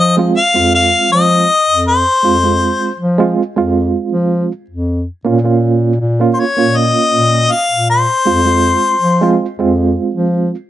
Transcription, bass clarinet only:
Already playing: F3
0.55 F2
1.11 F3
1.69 F2
2.23 F2
2.99 F3
3.57 F2
4.12 F3
4.70 F2
5.25 A#2
6.00 A#2
6.58 A#2
7.13 A#2
7.71 A#2
8.26 F2
9.01 F3
9.59 F2
10.14 F3

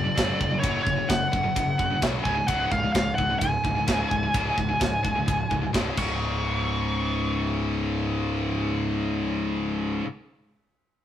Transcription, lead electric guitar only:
Already playing: D5
0.60 C#5
0.83 C#5
1.09 F#5
2.24 G#5
2.48 F#5
2.72 F5
2.92 F5
3.15 F#5
3.39 G#5
5.99 C#6

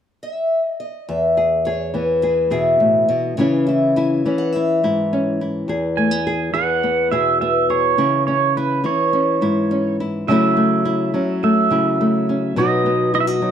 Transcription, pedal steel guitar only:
5.97 G#5
6.54 F#5
7.12 E5
7.41 E5
7.70 C#5
8.27 C#5
8.57 B4
8.86 C#5
10.28 E5
11.44 E5
12.58 D#5
13.15 D#5
13.20 E5
13.29 D#5

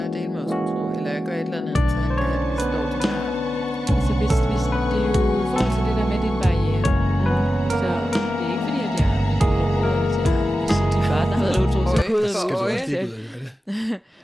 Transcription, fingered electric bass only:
1.76 B1
3.90 C2
4.31 B1
5.60 B1
6.45 G1
6.87 F#1
9.01 G1
9.42 F#1
10.71 F#1
11.56 C2
11.98 B1

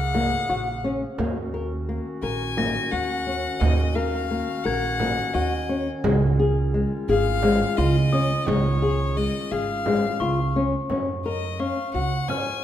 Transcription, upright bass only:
Already playing: C#2
0.50 A#1
1.19 D#2
2.22 A#1
2.92 D#2
3.61 D#2
4.65 A#1
5.35 D#2
6.04 C#2
7.09 G#1
7.78 C#2
8.48 C#2
9.52 G#1
10.20 C#2
10.90 F#2
11.94 C#2

